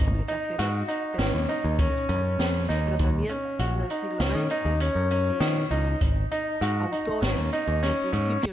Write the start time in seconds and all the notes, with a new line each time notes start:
0.00 G#1
0.28 D#4, closed hi-hat
0.59 G#2 F#4, snare, closed hi-hat
0.88 D#4, closed hi-hat
1.18 G#1 C#4, snare, closed hi-hat
1.34 D#2
1.49 D#4, closed hi-hat
1.64 D#2
1.79 C#4, kick, closed hi-hat
2.09 F#2 C#4, closed hi-hat
2.39 F2, snare, closed hi-hat
2.69 D#2 D#4, snare, closed hi-hat
2.99 D#2, kick, closed hi-hat
3.29 C#4, closed hi-hat
3.59 A#1 F#4, closed hi-hat
3.90 D#4, closed hi-hat
4.20 C#2 C#4, snare, closed hi-hat
4.35 D#3
4.50 D#4, closed hi-hat
4.65 D#2
4.80 C#4, closed hi-hat
4.95 F#2
5.11 C#4, closed hi-hat
5.40 D#3, snare, closed hi-hat
5.71 C#2 D#4, closed hi-hat
6.01 G#1, kick, closed hi-hat
6.32 D#4, closed hi-hat
6.61 G#2 F#4, closed hi-hat
6.92 D#4, closed hi-hat
7.22 G#1 C#4, snare, closed hi-hat
7.37 D#2
7.53 D#4, closed hi-hat
7.68 D#2
7.83 C#4, snare, closed hi-hat
8.12 G#2 C#4, closed hi-hat